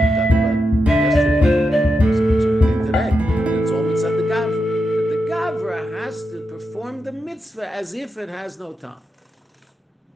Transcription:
0.00 0.83 A2 medium
0.00 0.55 E5 loud
0.00 bombo low medium
0.30 0.85 A3 medium
0.30 0.85 C4 medium
0.30 0.85 E4 medium
0.30 bombo low medium
0.72 bombo low medium
0.86 1.96 D3 medium
0.86 1.16 E5 loud
0.86 bombo low medium
1.14 1.44 D5 loud
1.14 bombo low medium
1.28 bombo low soft
1.41 1.98 A3 medium
1.41 1.98 D4 soft
1.41 1.98 F4 medium
1.41 1.72 C5 loud
1.41 bombo low medium
1.71 2.00 D5 loud
1.84 bombo low medium
1.99 3.09 A2 medium
1.99 2.90 A4 loud
1.99 bombo low medium
2.30 bombo low medium
2.61 3.25 A3 medium
2.61 3.26 C4 soft
2.61 3.26 E4 medium
2.61 bombo low medium
2.94 bombo rim soft
2.94 bombo low soft
3.11 7.20 A2 medium
3.11 bombo low medium
3.19 7.29 E3 medium
3.28 7.38 A3 medium
3.28 6.80 A4 loud
3.28 bombo low medium
3.37 7.46 C4 medium
3.46 7.56 E4 medium

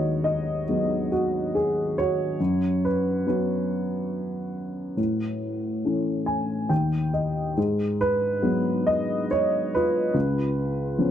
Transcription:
0.00 2.36 D#2 soft
0.00 0.64 F#3 soft
0.00 0.64 G#3 soft
0.00 0.64 B3 soft
0.00 1.08 F#4 soft
0.00 2.42 B4 medium
0.00 1.98 C#5 medium
0.00 0.24 D#5 medium
0.24 1.13 D#5 medium
0.68 2.36 F#3 soft
0.68 2.36 G#3 soft
0.68 2.36 B3 soft
1.12 1.56 F#4 medium
1.55 1.98 G#4 medium
1.98 3.24 F#4 medium
1.98 2.86 C#5 medium
2.40 4.94 F#2 medium
2.85 3.26 B4 medium
3.26 4.94 F#3 soft
3.26 4.94 B3 soft
3.26 4.95 C#4 soft
3.26 6.69 F#4 soft
3.26 6.68 B4 medium
4.97 6.66 A2 soft
5.85 6.68 E3 soft
5.85 6.69 A3 soft
5.85 6.69 C#4 soft
6.26 6.67 G#5 medium
6.69 7.54 D#2 soft
6.69 7.10 G5 soft
7.14 7.54 D#5 soft
7.57 10.11 G#2 medium
8.01 8.89 B4 medium
8.42 9.26 F#3 soft
8.42 9.26 G#3 soft
8.42 9.26 B3 soft
8.87 9.31 D#5 medium
9.31 9.74 C#5 medium
9.75 11.11 F4 soft
9.75 11.11 B4 medium
10.14 11.11 C#2 medium
10.98 11.11 F3 soft
10.98 11.11 B3 soft
10.98 11.11 C#4 soft

